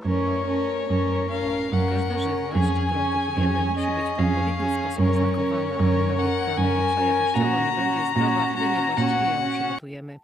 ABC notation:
X:1
M:3/4
L:1/8
Q:1/4=74
K:F#
V:1 name="Violin"
c3 e f2 | g3 d e2 | c3 f g2 | a3 a f2 |]
V:2 name="Violin"
A A A A A A | G G G G G G | A A A A A A | F F F F F F |]
V:3 name="Viola"
C C C C C C | C C C C C C | C C C C C C | C C C C C C |]
V:4 name="Cello" clef=bass
F,,2 F,,2 F,,2 | E,,2 E,,2 E,,2 | F,,2 F,,2 F,,2 | A,,2 A,,2 A,,2 |]